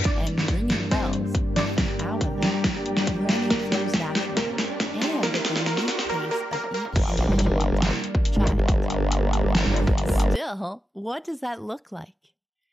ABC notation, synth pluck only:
X:1
M:4/4
L:1/8
Q:1/4=139
K:Gm
V:1 name="Synth pluck"
[Dd]4 [Cc]3 [Dd]- | [Dd]8 | [B,B]4 [B,B]4 | [B,B]2 [B,B]2 [B,B] [B,B] [B,B] [B,B] |
z8 | z8 |]